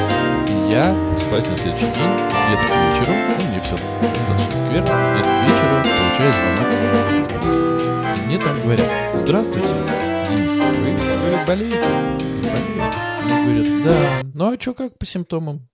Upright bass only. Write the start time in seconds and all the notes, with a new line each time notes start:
0.10 C2
0.47 D#2
0.84 F2
1.20 C2
1.57 A#1
1.94 A1
2.30 A#1
2.67 C2
3.04 D2
3.41 E2
3.77 G2
4.14 A#2
4.25 G2
4.37 F2
4.50 C3
4.86 B2
5.23 G2
5.59 E2
5.96 D2
6.33 F2
6.70 G2
7.06 D2
7.42 C2
7.79 B1
8.17 C2
8.41 muted upright bass stroke
8.53 B1
8.89 A#1
9.27 F2
9.63 D#2
9.99 F#2
10.37 G#2
10.73 G2
11.09 F2
11.46 D#2
11.83 C2
12.19 A#1
12.56 F1
12.93 A1
13.29 A#1
13.65 A1
14.01 A#1